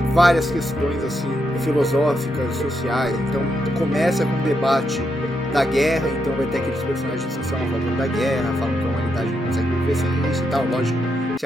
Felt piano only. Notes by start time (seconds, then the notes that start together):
Already playing: A#3 D#4 G4
0.24 A#4
0.50 A#3
0.76 D#4
1.02 A#3
1.28 G4
1.55 A#3
1.81 A#4
2.08 A#3
2.34 D#4
2.60 A#3
2.87 G4
3.13 A#3
3.39 D#4
3.66 A#3
3.92 G4
4.18 A#3
4.45 A#4
4.71 A#3
4.97 D#4
5.23 A#3
5.50 G4
5.76 A#3
6.03 A#4
6.29 A#3
6.55 C5
6.82 C4
7.08 A#3
7.34 C4
7.61 F4
7.87 C4
8.14 G#4
8.40 C4
8.66 C5
8.93 C4
9.19 F4
9.45 C4
9.71 F4
9.98 C4
10.24 C5
10.50 C4
10.76 F4
11.03 C4
11.29 G#4